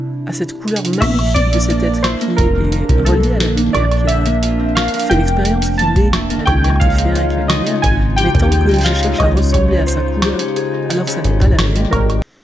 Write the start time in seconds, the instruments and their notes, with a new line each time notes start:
Already playing: analog synth pad C3 D4 E4, harp G3 C4
0.68 closed hi-hat
0.76 closed hi-hat
0.85 closed hi-hat
0.93 closed hi-hat
1.00 acid bass A#1, harp A#3, analog synth pad A#3 D4, synth keys E5, kick, closed hi-hat, crash, high woodblock
1.19 closed hi-hat, high woodblock
1.34 synth keys D5, kick, closed hi-hat
1.53 harp A#3, closed hi-hat
1.70 harp A#3, closed hi-hat
2.03 harp E4, synth keys C5, snare, closed hi-hat, high woodblock
2.21 harp A#3, closed hi-hat
2.36 acid bass F1, harp F4, synth keys A#4, kick, closed hi-hat
2.55 harp C4
2.72 harp A#4, closed hi-hat
2.89 acid bass C2, harp F3, kick, closed hi-hat, mid tom
3.05 harp A#3, synth keys A4, closed hi-hat
3.23 acid bass A#1, closed hi-hat
3.40 snare, closed hi-hat
3.57 harp A#3, closed hi-hat
3.73 acid bass A#1, harp A#3, synth keys D5, kick, closed hi-hat, high woodblock
3.92 closed hi-hat, high woodblock
4.07 harp E4, synth keys E5, closed hi-hat
4.25 harp A#3, closed hi-hat
4.43 harp F4, closed hi-hat
4.60 harp C4
4.75 harp A#4, synth keys F5, snare, closed hi-hat, high woodblock
4.88 closed hi-hat
4.94 harp F3, closed hi-hat
5.00 closed hi-hat
5.10 acid bass F1, harp A#3, synth keys G5, closed hi-hat
5.45 closed hi-hat
5.62 harp A#3, closed hi-hat
5.78 harp A#3, synth keys A5, closed hi-hat
5.96 kick, closed hi-hat
6.13 harp E4, snare, closed hi-hat, high woodblock
6.30 harp A#3, closed hi-hat
6.46 acid bass C#2, analog synth pad C#3 D#4 F4, harp G#4, synth keys G5, kick, closed hi-hat, high woodblock
6.64 harp D#4, closed hi-hat, high woodblock
6.70 high woodblock
6.76 synth keys F5, high woodblock
6.81 harp C#5, kick, closed hi-hat
6.98 harp G#3, closed hi-hat
7.15 harp C#4, closed hi-hat
7.48 synth keys D#5, snare, closed hi-hat, high woodblock
7.66 harp C#4, closed hi-hat
7.82 acid bass G#1, harp C#4, synth keys G#5, kick, closed hi-hat
8.16 harp G4, synth keys G5, closed hi-hat
8.35 acid bass D#2, harp C#4, kick, closed hi-hat, mid tom
8.52 harp G#4, closed hi-hat
8.69 acid bass C#2, harp D#4, closed hi-hat
8.71 closed hi-hat
8.74 closed hi-hat
8.76 closed hi-hat
8.79 closed hi-hat
8.81 closed hi-hat
8.83 harp C#5, synth keys F5, snare, closed hi-hat
9.03 harp G#3, closed hi-hat
9.18 acid bass C#2, harp C#4, synth keys D#5, kick, closed hi-hat, high woodblock
9.37 closed hi-hat
9.53 synth keys C#5, kick, closed hi-hat, high woodblock
9.71 harp C#4
9.87 harp C#4, synth keys C5, closed hi-hat
10.22 harp G4, snare, closed hi-hat, high woodblock
10.39 harp C#4, closed hi-hat
10.56 harp G#4, closed hi-hat
10.73 harp D#4
10.90 harp C#4, closed hi-hat
11.07 harp C#3, closed hi-hat
11.24 acid bass G#1, harp C#4, closed hi-hat
11.41 kick, closed hi-hat
11.47 kick
11.53 kick
11.58 acid bass G#1, harp D#3, analog synth pad G#3 G5, snare, closed hi-hat, high woodblock
11.75 harp G3, closed hi-hat
11.91 acid bass G#1, harp G#3, synth keys A#4, kick, closed hi-hat, high woodblock
12.10 closed hi-hat, high woodblock